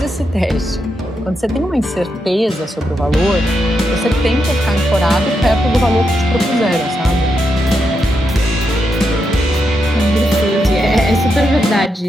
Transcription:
Already playing: steel-string acoustic guitar A2 E3
0.01 floor tom
0.18 sub bass E2, steel-string acoustic guitar A2 E3
0.50 sub bass F1, steel-string acoustic guitar F3 A3 C4, kick, floor tom
0.84 steel-string acoustic guitar F3 A3
0.99 floor tom
1.17 steel-string acoustic guitar F3 A3
1.49 steel-string acoustic guitar F3 A3, floor tom
1.82 steel-string acoustic guitar G2 D3 G3
2.15 steel-string acoustic guitar G2 D3
2.48 steel-string acoustic guitar G2 D3, snare
2.81 steel-string acoustic guitar G2 D3, mid tom
2.97 floor tom
3.12 sub bass A1, distorted electric guitar A2 E3 A3 C#4 E4 A4, lead electric guitar C#5, kick, crash
3.46 distorted electric guitar A2 E3 A3 C#4 E4 A4, lead electric guitar B4, closed hi-hat
3.79 distorted electric guitar A2 E3 A3 C#4 E4 A4, snare, closed hi-hat
4.11 sub bass D2, distorted electric guitar D3 A3 D4 F#4, lead electric guitar B4, kick, closed hi-hat
4.44 distorted electric guitar D3 A3 D4 F#4, closed hi-hat
4.61 closed hi-hat
4.76 distorted electric guitar D3 A3 D4 F#4, lead electric guitar D5, closed hi-hat
4.94 closed hi-hat
5.09 distorted electric guitar D3 A3 D4 F#4, snare, closed hi-hat
5.28 snare
5.41 sub bass D2, distorted electric guitar D3 A3 D4 F#4, lead electric guitar F#5, kick, closed hi-hat
5.74 sub bass F2, distorted electric guitar F3 A3 C4 F4, lead electric guitar G5, kick, closed hi-hat
6.07 sub bass D2, distorted electric guitar F3 A3 C4 F4, lead electric guitar F5, closed hi-hat
6.39 distorted electric guitar F3 A3 C4 F4, snare, closed hi-hat
6.71 distorted electric guitar F3 A3 C4 F4, lead electric guitar F#5, closed hi-hat
7.05 sub bass C2, distorted electric guitar C3 E3 G3 C4 E4, kick, closed hi-hat
7.38 distorted electric guitar C3 E3 G3 C4 E4, lead electric guitar E5, closed hi-hat
7.55 snare
7.69 distorted electric guitar C3 E3 G3 C4 E4, snare, closed hi-hat
8.03 sub bass C2, distorted electric guitar C3 E3 G3 C4 E4, kick, closed hi-hat
8.36 sub bass A1, distorted electric guitar A2 E3 A3 C#4 E4, lead electric guitar C#5, kick, crash
8.68 distorted electric guitar A2 E3 A3 C#4 E4, lead electric guitar B4, closed hi-hat
9.00 distorted electric guitar A2 E3 A3 C#4 E4, snare, closed hi-hat
9.15 lead electric guitar A4
9.33 sub bass D2, distorted electric guitar D3 A3 D4 F#4, lead electric guitar B4, kick, crash
9.51 snare
9.67 distorted electric guitar D3 A3 D4 F#4
9.83 closed hi-hat
9.99 distorted electric guitar D3 A3 D4 F#4, lead electric guitar D5, closed hi-hat
10.16 closed hi-hat
10.31 distorted electric guitar D3 A3 D4 F#4, snare, closed hi-hat
10.64 sub bass A1, distorted electric guitar D3 A3 D4 F#4, lead electric guitar F#5, kick, closed hi-hat
10.98 sub bass F2, distorted electric guitar F3 A3 C4 F4, lead electric guitar G5, kick, closed hi-hat
11.30 sub bass D2, distorted electric guitar F3 A3 C4 F4, lead electric guitar F5, closed hi-hat
11.63 distorted electric guitar F3 A3 C4 F4, snare, closed hi-hat

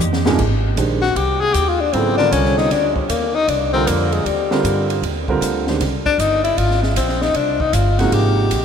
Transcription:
0.00 upright bass F2, hi-hat pedal, high tom
0.13 snare
0.25 grand piano G2 C3 F3 A#3 D#4 G#4, snare
0.38 upright bass G#1, kick, crash
0.77 upright bass A#1, grand piano D#3 G#3 D4 G4 C5, hi-hat pedal, ride
1.02 tenor saxophone F#4, snare
1.15 upright bass C2, tenor saxophone G4, ride
1.41 tenor saxophone G#4
1.54 upright bass D#2, tenor saxophone G4, hi-hat pedal, ride
1.69 tenor saxophone F4
1.81 tenor saxophone D4
1.93 upright bass G#1, grand piano C#3 F#3 B3 E4 A4, tenor saxophone C4, ride
2.18 grand piano D3 G3 C4 F4 A#4, tenor saxophone D4, snare
2.31 upright bass C2, tenor saxophone C#4, hi-hat pedal, ride
2.45 snare
2.58 tenor saxophone D#4, snare
2.70 upright bass D2, tenor saxophone D4, snare, ride
2.96 tenor saxophone G3, kick
3.09 upright bass D#2, tenor saxophone A#3, hi-hat pedal, ride
3.35 tenor saxophone D#4
3.48 upright bass C2, tenor saxophone D4, ride
3.73 grand piano D3 G3 C4 F4 A#4, tenor saxophone C4
3.87 upright bass F2, tenor saxophone A#3, hi-hat pedal, ride
4.12 tenor saxophone G#3, ride
4.25 upright bass D#2, tenor saxophone G3, ride
4.51 grand piano D3 G3 C4 F4 A#4, snare
4.64 upright bass G2, hi-hat pedal, ride
4.90 ride
5.02 upright bass D#2, ride
5.28 grand piano D3 G3 C4 F4 A#4, kick
5.41 upright bass D2, hi-hat pedal, ride
5.67 grand piano D#3 G#3 D4 G4 C5, snare
5.80 upright bass C2, snare, ride
6.05 tenor saxophone D4, muted upright bass stroke, kick
6.18 upright bass G1, tenor saxophone D#4, hi-hat pedal, ride
6.44 tenor saxophone E4, ride
6.58 upright bass G#1, tenor saxophone F4, ride
6.71 snare
6.83 tenor saxophone G#3, snare
6.96 upright bass A#1, tenor saxophone C4, hi-hat pedal, ride
7.09 snare
7.22 tenor saxophone D#4, snare
7.34 upright bass C2, tenor saxophone D4, ride
7.60 tenor saxophone D#4, kick
7.73 upright bass G1, tenor saxophone F4, hi-hat pedal, ride
7.99 grand piano C3 F3 G#3 A#3 D#4, tenor saxophone F#4, snare, ride
8.12 upright bass G#1, tenor saxophone G4, ride
8.51 upright bass A#1, hi-hat pedal, ride

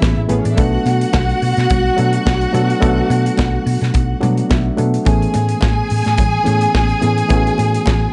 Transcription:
Already playing: reed electric piano E3 A3 B3 C#4 G#4, string section E4 E5
0.02 fingered electric bass A1, kick, snare, high conga
0.17 fingered electric bass A2
0.28 fingered electric bass A1, reed electric piano E3 A3 B3 C#4 G#4, string section B3 B4, closed hi-hat, high conga
0.38 string section C#4 C#5
0.45 fingered electric bass A2, string section D4 D5, closed hi-hat
0.52 reed electric piano F#3, string section E4 E5
0.57 fingered electric bass B1, reed electric piano A3 B3 D4 A4, string section F#4 F#5, kick, closed hi-hat, muted conga
0.85 fingered electric bass B2, closed hi-hat, muted conga
1.01 closed hi-hat
1.13 fingered electric bass B1, kick, snare, high conga
1.29 closed hi-hat
1.42 fingered electric bass B2, open hi-hat
1.57 fingered electric bass B2, snare, closed hi-hat
1.70 fingered electric bass B1, kick, closed hi-hat, muted conga, low conga
1.97 fingered electric bass B2, reed electric piano F#3 A3 B3 D4 A4, closed hi-hat
2.13 closed hi-hat
2.26 fingered electric bass B1, kick, snare, high conga
2.41 closed hi-hat
2.53 fingered electric bass B2, reed electric piano F#3 A3 B3 D4 A4, closed hi-hat, high conga
2.70 closed hi-hat
2.80 fingered electric bass B1, reed electric piano F#3 A3 B3 D4 A4, kick, closed hi-hat, muted conga
3.10 fingered electric bass B2, closed hi-hat, muted conga
3.26 closed hi-hat
3.38 fingered electric bass B1, kick, snare, high conga
3.66 fingered electric bass B2, open hi-hat
3.81 fingered electric bass B2, snare, closed hi-hat
3.94 fingered electric bass B1, kick, closed hi-hat, muted conga
4.21 fingered electric bass B2, reed electric piano F#3 A3 B3 D4 F#4 D5, closed hi-hat, low conga
4.38 closed hi-hat
4.50 fingered electric bass B1, reed electric piano E5, kick, snare, high conga
4.77 fingered electric bass B2, reed electric piano F#3 A3 B3 D4 A4 F#5, closed hi-hat, high conga
4.94 closed hi-hat
5.05 fingered electric bass A1, reed electric piano E3 A3 B3 C#4 G#4, string section G#4 G#5, kick, closed hi-hat, muted conga
5.22 closed hi-hat
5.34 fingered electric bass A2, closed hi-hat, muted conga
5.49 closed hi-hat
5.61 fingered electric bass A1, kick, snare, high conga
5.90 fingered electric bass A2, open hi-hat
6.05 fingered electric bass A2, snare, closed hi-hat
6.18 fingered electric bass A1, kick, closed hi-hat, muted conga, low conga
6.44 fingered electric bass A2, reed electric piano E3 A3 B3 C#4 G#4, closed hi-hat, muted conga
6.61 closed hi-hat
6.75 fingered electric bass A1, kick, snare, high conga
6.89 closed hi-hat
7.01 fingered electric bass A2, reed electric piano E3 A3 B3 C#4 G#4, closed hi-hat, high conga
7.18 closed hi-hat
7.28 fingered electric bass A1, reed electric piano E3 A3 B3 C#4 F#4, kick, closed hi-hat, muted conga
7.37 reed electric piano G#4
7.47 closed hi-hat
7.58 fingered electric bass A2, closed hi-hat, muted conga
7.74 closed hi-hat
7.86 fingered electric bass A1, kick, snare, high conga

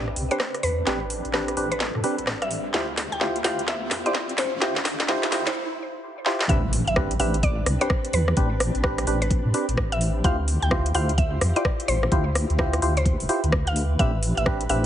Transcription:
Already playing: wobble bass A1, string machine C4 D4 G4 B4, synth pluck D5, riser
0.08 cross-stick
0.16 wobble bass C2, open hi-hat
0.31 synth stab C4 D4 G4 B4, synth pluck C5, closed hi-hat
0.40 cross-stick, snare
0.54 cross-stick, closed hi-hat
0.63 wobble bass E2, synth pluck B4, open hi-hat
0.87 wobble bass A1, synth stab C4 D4 G4 B4, string machine A4, snare, closed hi-hat
1.10 open hi-hat
1.25 wobble bass A1, closed hi-hat
1.34 synth stab C4 D4 G4 B4, cross-stick, snare
1.48 cross-stick, closed hi-hat
1.57 wobble bass A1, synth stab C4 D4 G4 B4, open hi-hat
1.72 synth pluck B4, closed hi-hat
1.80 snare, closed hi-hat
1.95 wobble bass A2, cross-stick
2.04 synth stab C4 D4 G4 B4, open hi-hat
2.18 wobble bass A1, closed hi-hat
2.27 cross-stick, snare
2.42 synth pluck E5, cross-stick, closed hi-hat
2.51 open hi-hat
2.74 wobble bass D2, string machine E4 F4 G4 C5, synth stab E4 F4 G4 C5, synth pluck F5, snare, closed hi-hat
2.98 snare, open hi-hat
3.12 wobble bass D2, synth pluck G5, closed hi-hat
3.21 synth stab E4 F4 G4 C5, snare
3.36 closed hi-hat
3.44 wobble bass D2, synth stab E4 F4 G4 C5, synth pluck F5, snare, open hi-hat
3.59 closed hi-hat
3.68 synth pluck E5, snare, closed hi-hat
3.91 wobble bass F2, snare, open hi-hat
4.06 synth stab E4 F4 G4 C5, synth pluck D5, closed hi-hat
4.15 snare
4.29 closed hi-hat
4.38 wobble bass A1, synth pluck C5, snare, open hi-hat
4.62 wobble bass D2, synth stab E4 F4 G4 C5, string machine A4, snare, closed hi-hat
4.76 snare
4.85 snare, open hi-hat
5.00 wobble bass D2, snare, closed hi-hat
5.09 synth stab E4 F4 G4 C5, snare
5.23 snare, closed hi-hat
5.32 wobble bass D2, synth stab E4 F4 G4 C5, snare, open hi-hat
5.47 synth pluck C5, snare, closed hi-hat
6.26 synth stab E4 F4 G4 C5, snare
6.41 snare
6.49 wobble bass A1, string machine C4 D4 G4 B4, synth stab C4 D4 G4 B4, synth pluck E5, kick, closed hi-hat, impact
6.73 open hi-hat
6.87 wobble bass A1, synth pluck E5, closed hi-hat
6.96 synth stab C4 D4 G4 B4, kick, cross-stick
7.11 closed hi-hat
7.20 wobble bass A1, synth stab C4 D4 G4 B4, synth pluck E5, open hi-hat
7.34 closed hi-hat
7.43 synth pluck D5, kick, closed hi-hat
7.66 wobble bass C2, cross-stick, open hi-hat
7.81 synth stab C4 D4 G4 B4, synth pluck C5, closed hi-hat
7.90 kick, cross-stick
8.05 closed hi-hat
8.13 wobble bass E2, synth pluck B4, open hi-hat
8.28 cross-stick
8.37 wobble bass A1, synth stab C4 D4 G4 B4, kick, closed hi-hat
8.60 cross-stick, open hi-hat
8.75 wobble bass A1, closed hi-hat
8.84 synth stab C4 D4 G4 B4, kick, cross-stick
8.98 cross-stick, closed hi-hat
9.07 wobble bass A1, synth stab C4 D4 G4 B4, open hi-hat
9.22 synth pluck B4, closed hi-hat
9.31 kick, closed hi-hat
9.45 wobble bass A2
9.54 synth stab C4 D4 G4 B4, open hi-hat
9.69 wobble bass A1, closed hi-hat
9.77 kick, cross-stick
9.92 synth pluck E5, closed hi-hat
10.01 open hi-hat
10.24 wobble bass D2, synth stab E4 F4 G4 C5, string machine E4 F4 C5, synth pluck F5, kick, closed hi-hat
10.48 open hi-hat
10.62 wobble bass D2, synth pluck G5, closed hi-hat
10.71 synth stab E4 F4 G4 C5, kick, cross-stick
10.86 closed hi-hat
10.95 wobble bass D2, synth stab E4 F4 G4 C5, synth pluck F5, open hi-hat
11.09 closed hi-hat
11.18 synth pluck E5, kick, closed hi-hat
11.41 wobble bass F2, cross-stick, open hi-hat
11.56 synth stab E4 F4 G4 C5, synth pluck D5, closed hi-hat
11.65 kick, cross-stick
11.80 closed hi-hat
11.88 wobble bass A1, synth pluck C5, open hi-hat
12.03 cross-stick
12.12 wobble bass D2, synth stab E4 F4 G4 C5, string machine B4, kick, closed hi-hat
12.35 cross-stick, open hi-hat
12.50 wobble bass D2, closed hi-hat
12.59 synth stab E4 F4 G4 C5, kick, cross-stick
12.73 cross-stick, closed hi-hat
12.82 wobble bass D2, synth stab E4 F4 G4 C5, open hi-hat
12.97 synth pluck C5, closed hi-hat
13.06 kick, closed hi-hat
13.20 wobble bass D1, open hi-hat
13.29 synth stab E4 F4 G4 C5, open hi-hat
13.44 wobble bass D2, closed hi-hat
13.52 kick, cross-stick
13.67 synth pluck F5, closed hi-hat
13.76 open hi-hat
13.99 wobble bass A1, string machine C4 D4 G4, synth stab C4 D4 G4 B4, synth pluck E5, kick, closed hi-hat
14.23 open hi-hat
14.37 wobble bass A1, synth pluck E5, closed hi-hat
14.46 synth stab C4 D4 G4 B4, kick, cross-stick
14.61 closed hi-hat
14.69 wobble bass A1, synth stab C4 D4 G4 B4, synth pluck E5, open hi-hat

